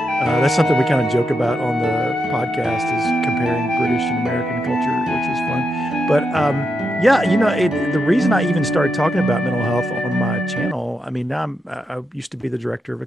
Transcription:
Already playing: nylon-string guitar D#3 A3 A4
0.08 flute G5
0.26 nylon-string guitar D#3, flute F#5
0.65 nylon-string guitar D#4
1.04 nylon-string guitar F#4
1.44 nylon-string guitar A3, flute F#5
1.83 nylon-string guitar A4
2.24 nylon-string guitar A3
2.64 nylon-string guitar E3, flute G5
3.04 nylon-string guitar B3
3.46 nylon-string guitar E4, flute A5
3.68 flute G5
3.84 nylon-string guitar B3, flute F#5
4.25 nylon-string guitar B4, flute E5
4.65 nylon-string guitar B3, flute A5
5.06 nylon-string guitar E3, flute G#5
5.47 nylon-string guitar B3
5.73 flute A5
5.91 nylon-string guitar B3 D4, flute G#5
6.15 flute F#5
6.35 nylon-string guitar A2, flute E5
6.79 nylon-string guitar G3
7.24 nylon-string guitar G3 C#4
7.71 nylon-string guitar D3, flute D5
8.19 nylon-string guitar F#3
8.68 nylon-string guitar D4
9.16 nylon-string guitar F#3
9.64 nylon-string guitar F#4
10.11 nylon-string guitar F#3
10.56 nylon-string guitar D4

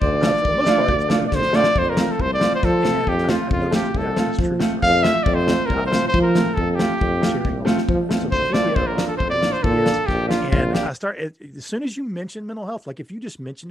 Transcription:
0.00 tuba D2, cornet D5, kick
0.21 upright piano A3 D4 F4, snare
0.45 tuba D2, kick
0.66 upright piano A3 D4 F4, snare
0.88 tuba D2, kick
1.09 upright piano A3 D4 F4, snare
1.27 cornet D5
1.32 tuba D3, cornet C5, kick, snare
1.42 tuba D2, snare
1.53 upright piano A3 D4 F4, cornet D5, snare
1.64 snare
1.75 tuba F2, cornet C5, kick
1.89 cornet A#4
1.96 upright piano A3 C4 F4, snare
2.11 cornet A4
2.19 tuba C2, cornet C5, kick
2.34 cornet D5
2.40 upright piano A3 C4 F4, snare
2.55 cornet C5
2.63 tuba F3, cornet A4, kick, snare
2.83 upright piano A3 C4 F4, snare
3.07 tuba F2, cornet G4, kick
3.18 snare
3.28 upright piano A3 C4 F4, cornet F4, snare
3.51 tuba F2, cornet F4, kick
3.71 upright piano A3 C4 F4, cornet G4, snare
3.94 tuba C2, cornet A4, kick
4.16 upright piano A3 C4 F4, snare
4.39 tuba F3, kick, snare
4.59 upright piano A3 C4 F4, snare
4.83 tuba F2, cornet F5, kick, snare
5.03 upright piano A3 C4 F4, cornet E5, snare
5.24 tuba F2, cornet D5, kick
5.35 cornet C5
5.47 upright piano A3 C4 F4, snare
5.66 tuba C2, cornet A#4, kick
5.87 cornet C5
5.91 upright piano A3 C4 F4, snare
6.08 cornet C5
6.14 tuba F3, kick
6.22 cornet A#4
6.35 upright piano A3 C4 F4, snare
6.54 tuba F2, cornet A4, kick
6.71 cornet G4 A4
6.79 upright piano A3 C4 F4, snare
7.01 tuba F2, kick
7.21 upright piano A3 C4 F4, snare
7.45 tuba C2, kick
7.65 upright piano A3 C4 F4, snare
7.78 snare
7.89 tuba F3, kick
8.09 tuba E2, upright piano A3 C4 F4, snare
8.32 tuba D2, cornet C5, kick
8.44 snare
8.53 tuba C2, upright piano A3 C4 F4, cornet D5, snare
8.75 tuba A#1, cornet C5, kick
8.87 cornet A#4
8.96 upright piano A#3 D4 F4, snare
9.07 cornet A4
9.17 tuba F2, cornet C5, kick
9.30 cornet D5
9.41 upright piano A#3 D4 F4, snare
9.52 cornet C5
9.63 tuba A#2, cornet A4, kick
9.85 upright piano A#3 D4 F4, snare
10.07 tuba A#1, cornet G4, kick, snare
10.28 upright piano A#3 D4 F4, cornet F4, snare
10.51 tuba A#1, cornet F4, kick
10.72 upright piano A#3 D4 F4, cornet G4, snare

